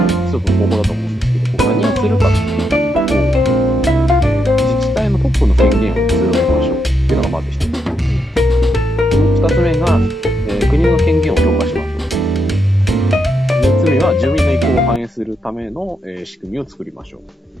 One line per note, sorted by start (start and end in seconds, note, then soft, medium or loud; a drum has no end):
0.00 0.29 F3 medium
0.00 0.31 F3 medium
0.00 0.31 F4 medium
0.09 0.45 F2 medium
0.09 hi-hat pedal medium
0.09 ride medium
0.47 0.83 F#2 medium
0.47 0.69 F#3 medium
0.47 0.68 A3 medium
0.47 0.69 C4 medium
0.47 0.69 E4 medium
0.47 0.69 A4 medium
0.47 ride medium
0.70 snare soft
0.84 1.21 A2 medium
0.84 hi-hat pedal soft
0.84 ride medium
1.21 1.58 B2 medium
1.21 ride medium
1.45 ride soft
1.58 1.95 A2 medium
1.58 1.80 F#3 medium
1.58 1.80 B3 medium
1.58 1.82 B3 medium
1.58 1.81 C#4 medium
1.58 1.80 D#4 medium
1.58 1.80 A4 medium
1.58 1.83 B4 medium
1.58 hi-hat pedal medium
1.58 ride medium
1.82 1.97 C#4 medium
1.82 1.99 C#5 medium
1.82 snare soft
1.82 ride soft
1.95 2.33 G2 medium
1.95 2.19 B3 medium
1.95 ride medium
1.99 2.21 B4 medium
2.20 2.68 A3 medium
2.20 2.69 A4 medium
2.20 kick medium
2.20 crash medium
2.33 2.69 E2 medium
2.33 hi-hat pedal medium
2.46 snare soft
2.58 snare soft
2.70 2.93 D2 medium
2.70 2.94 D4 medium
2.70 2.95 D5 medium
2.70 ride medium
2.94 3.08 G3 medium
2.94 3.08 B3 medium
2.94 3.08 D4 medium
2.94 3.08 E4 medium
2.94 3.08 B4 medium
2.94 3.09 E5 medium
2.94 muted upright bass stroke soft
3.08 3.45 C2 medium
3.08 3.31 D4 medium
3.08 3.34 D5 medium
3.08 hi-hat pedal medium
3.08 ride medium
3.33 3.81 C4 medium
3.33 3.82 C5 medium
3.33 ride soft
3.45 3.83 A#1 medium
3.45 4.04 G#3 medium
3.45 4.04 C4 medium
3.45 4.04 D4 medium
3.45 4.04 F4 medium
3.45 4.04 A#4 medium
3.45 ride medium
3.83 4.20 C2 medium
3.83 4.08 E4 medium
3.83 4.09 E5 medium
3.83 hi-hat pedal medium
3.83 ride medium
4.08 4.21 F4 medium
4.08 4.23 F5 loud
4.08 ride soft
4.21 4.58 G#1 medium
4.21 4.44 D4 medium
4.21 4.46 D5 medium
4.21 ride medium
4.45 4.94 C4 medium
4.45 4.94 C5 medium
4.45 ride soft
4.58 4.97 A#1 medium
4.58 hi-hat pedal medium
4.58 ride medium
4.82 ride soft
4.97 5.34 C2 medium
4.97 ride medium
5.34 5.72 B1 medium
5.34 hi-hat pedal medium
5.34 ride medium
5.58 5.71 G3 medium
5.58 5.71 B3 medium
5.58 5.71 C4 medium
5.58 5.72 C4 medium
5.58 5.71 E4 medium
5.58 5.71 A4 medium
5.58 5.73 C5 medium
5.58 ride soft
5.71 6.09 A1 medium
5.71 5.95 A3 medium
5.71 5.96 A4 medium
5.71 ride medium
5.95 6.31 A#3 medium
5.95 6.32 A#4 medium
6.09 6.47 E2 medium
6.09 6.32 G3 medium
6.09 6.32 B3 medium
6.09 6.32 C4 medium
6.09 6.32 E4 medium
6.09 6.33 A4 medium
6.09 hi-hat pedal medium
6.09 ride medium
6.33 6.82 C4 medium
6.33 6.82 C5 medium
6.33 snare medium
6.33 ride medium
6.48 6.70 D2 medium
6.48 6.70 F3 medium
6.48 6.69 C4 medium
6.48 6.70 D4 medium
6.48 6.70 E4 medium
6.48 6.70 A4 medium
6.72 muted upright bass stroke soft
6.85 7.22 C2 medium
6.85 hi-hat pedal medium
6.85 ride medium
7.09 7.22 G#3 medium
7.09 7.22 B3 medium
7.09 7.22 D#4 medium
7.09 7.22 F4 medium
7.09 7.22 A#4 medium
7.09 kick soft
7.09 ride soft
7.23 7.60 C#2 medium
7.23 ride medium
7.60 7.98 D#2 medium
7.60 hi-hat pedal medium
7.73 snare medium
7.86 floor tom medium
7.98 8.21 C2 medium
7.98 kick medium
7.98 crash medium
8.23 muted upright bass stroke soft
8.36 8.72 B1 medium
8.36 8.71 A#4 medium
8.36 hi-hat pedal medium
8.36 ride medium
8.49 snare soft
8.62 snare soft
8.73 9.10 A1 medium
8.73 8.97 A4 medium
8.73 ride medium
8.99 9.46 A#4 medium
9.10 9.48 G1 medium
9.10 9.48 G3 medium
9.10 9.49 C4 medium
9.10 9.49 D4 medium
9.10 9.49 E4 soft
9.10 9.49 G4 medium
9.10 hi-hat pedal soft
9.10 ride medium
9.49 9.85 B1 medium
9.49 9.85 B4 medium
9.49 ride medium
9.74 ride soft
9.87 10.09 F#1 medium
9.87 10.24 A4 medium
9.87 hi-hat pedal medium
9.87 ride medium
10.10 ride soft
10.23 10.38 A1 medium
10.23 10.60 A4 medium
10.23 ride medium
10.37 10.49 F#1 medium
10.48 10.61 D#1 medium
10.48 snare soft
10.61 10.99 B1 medium
10.61 10.85 G4 medium
10.61 hi-hat pedal medium
10.61 ride medium
10.84 11.32 A#4 medium
10.99 11.36 E2 medium
10.99 ride medium
11.23 ride soft
11.36 11.73 D#2 medium
11.36 11.58 G3 medium
11.36 11.58 B3 medium
11.36 11.58 D4 medium
11.36 11.58 E4 medium
11.36 11.58 G4 medium
11.36 11.72 B4 medium
11.36 hi-hat pedal medium
11.36 ride medium
11.60 ride medium
11.74 12.10 D2 medium
11.74 12.32 G4 medium
11.98 snare soft
12.11 12.48 E2 medium
12.11 12.49 G3 medium
12.11 12.50 B3 medium
12.11 12.50 D4 medium
12.11 12.50 E4 soft
12.11 12.50 A4 medium
12.11 hi-hat pedal medium
12.11 ride medium
12.36 ride soft
12.49 12.86 G2 medium
12.49 ride medium
12.87 13.00 A2 medium
12.87 13.09 A#3 medium
12.87 13.09 C4 medium
12.87 13.09 D4 medium
12.87 13.09 F4 medium
12.87 13.09 A4 medium
12.87 hi-hat pedal medium
12.87 ride medium
13.00 13.12 G2 medium
13.11 13.24 F2 medium
13.11 13.27 D#5 medium
13.11 ride soft
13.24 13.61 C3 medium
13.24 13.49 E5 medium
13.24 ride medium
13.49 13.64 D5 loud
13.49 ride medium
13.62 13.99 G2 medium
13.62 14.00 A#3 medium
13.62 14.00 C4 medium
13.62 14.00 D4 medium
13.62 14.01 E4 medium
13.62 14.00 A4 medium
13.62 13.86 C5 medium
13.62 hi-hat pedal medium
13.86 14.00 B4 medium
13.86 ride soft
14.00 14.36 F2 medium
14.00 14.23 C5 medium
14.00 ride medium
14.23 14.37 C#5 medium
14.38 14.74 E2 medium
14.38 14.63 D5 medium
14.38 hi-hat pedal medium
14.38 ride medium
14.61 14.96 A3 medium
14.61 14.96 C4 medium
14.61 14.96 E4 medium
14.61 14.96 F4 medium
14.61 14.96 G4 medium
14.61 14.75 E5 loud
14.61 ride medium
14.74 14.96 C2 medium
14.74 14.96 F5 medium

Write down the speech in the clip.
の一つの方法だと思うんですけど、こう何をするかっていうと、えー自治体のトップの権限を強めましょうっていうのがまず一つ。うん。で、もう二つ目が、えー国の権限を強化しましょう。うん。で三つ目は、住民の意向を反映するための、えー仕組みを作りましょう。